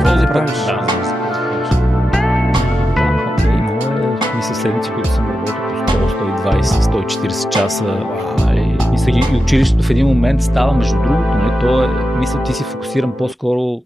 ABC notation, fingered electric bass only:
X:1
M:4/4
L:1/16
Q:"Swing 16ths" 1/4=72
K:Am
V:1 name="Fingered electric bass" clef=bass
B,,, z6 z B,,,2 B,,,2 F,,,2 D,, z | A,,, z8 z3 E,,, z2 C,, | A,,, z6 z A,,,2 A,,,2 E,,,2 A,,,2- | A,,,12 z4 |]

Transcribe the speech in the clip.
този път. Да. Знаеш за какво го правиш. И да, окей, имало е, мисля, седмици, които съм работил по 100, 120, 140 часа. Wow. Нали, мисля, и, и училището в един момент става, между другото, нали, то е, мисля, ти си фокусиран по-скоро